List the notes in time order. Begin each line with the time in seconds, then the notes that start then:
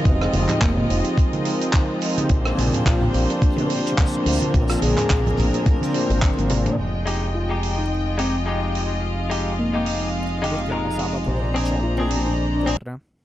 Already playing: G#3 F4 D#5
0.05 F1 F3 G#3 C4 D#4 G4, kick, closed hi-hat, shaker
0.21 cross-stick
0.33 F1, open hi-hat, high conga, shaker
0.48 F3 G#3 C4 D#4 G4, clap, closed hi-hat, low conga, shaker
0.61 F1 A#3, kick, cross-stick, clap, closed hi-hat, shaker
0.77 A#3, high conga, low conga
0.89 F1, open hi-hat, shaker
1.04 closed hi-hat, shaker
1.16 F3 G#3 C4 D#4 A#4, kick, closed hi-hat, shaker
1.33 closed hi-hat, high conga
1.45 open hi-hat, shaker
1.61 closed hi-hat, shaker
1.73 kick, clap, closed hi-hat, high conga, shaker
2.01 F3 G#3 C4 D#4 G4, open hi-hat, shaker
2.18 closed hi-hat, high conga, shaker
2.29 A#1 F3 A#3 C4 D4 G#4 C5, kick, closed hi-hat, shaker
2.45 cross-stick
2.58 A#1, open hi-hat, high conga, shaker
2.73 F3 A#3 C4 D4 G4, closed hi-hat, low conga, shaker
2.86 A#1 F4, kick, cross-stick, clap, closed hi-hat, shaker
3.01 high conga, low conga
3.14 A#1, open hi-hat, shaker
3.30 D4, closed hi-hat, shaker
3.41 kick, closed hi-hat, shaker
3.58 D4, closed hi-hat, high conga
3.70 open hi-hat, shaker
3.85 F3 A#3 C4 D4 C5, closed hi-hat, shaker
3.98 kick, clap, closed hi-hat, high conga, shaker
4.26 D2, open hi-hat, shaker
4.42 closed hi-hat, high conga, shaker
4.54 A#1 F3 A#3 C4 D4 G#4 A#4, kick, closed hi-hat, shaker
4.69 F4, cross-stick, closed hi-hat
4.82 A#1 G#4, open hi-hat, high conga, shaker
4.97 F3 A#3 C4 D4 G#4, clap, closed hi-hat, low conga, shaker
5.10 A#1, kick, cross-stick, clap, closed hi-hat, shaker
5.26 closed hi-hat, high conga, low conga
5.38 A#1, open hi-hat, low conga, shaker
5.54 closed hi-hat, shaker
5.65 F3 A#3 C4 D4 C5, kick, closed hi-hat, shaker
5.81 closed hi-hat, high conga
5.94 open hi-hat, shaker
6.10 G#1, open hi-hat, shaker
6.22 kick, clap, closed hi-hat, high conga, shaker
6.38 G#1, closed hi-hat, high tom
6.50 F3 A#3 C4 D4 G#4, open hi-hat, mid tom, shaker
6.66 A#2, closed hi-hat, mid tom, high conga, shaker
6.78 F1 F3 G#3 C4 D#4 F4 G4 D#5 G5
7.06 G#3 D#4 G4, open hi-hat
7.35 F4
7.49 G#3 D#4 G4
7.63 open hi-hat
7.78 D#4
8.18 G#3 C4 D#4 G4, open hi-hat
8.46 G#3 D#4 G4
8.75 open hi-hat
9.03 F5
9.30 G#3 D#4 G4, open hi-hat
9.59 A#3
9.73 G#3 A#3 D#4 G4
9.86 open hi-hat
10.42 G#3 D#4 G4, open hi-hat
10.70 G#3 D#4 A#4
10.99 open hi-hat
11.26 A#1 F3 A#3 C4 D4 G#4 C5 D5 A#5
11.54 C4 D4 G#4, open hi-hat
11.83 F4
11.98 C4 D4 G#4
12.10 open hi-hat
12.27 D4
12.55 D4
12.66 C4 D4 G#4, open hi-hat